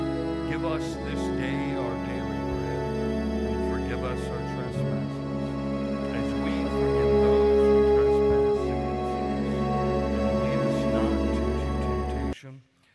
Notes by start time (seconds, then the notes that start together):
Already playing: C#2 E3 E4 G#4 E5 G#5
0.94 C#2 F#3 C#4 F#4 A4 E5 A5
2.82 A3
4.74 C#2 C#3 G#3 C#4 G#4 C#5 E5 G#5
6.67 G#4
8.56 C#2 A3 F#4 C#5 E5 A5
10.48 E4
11.43 F#4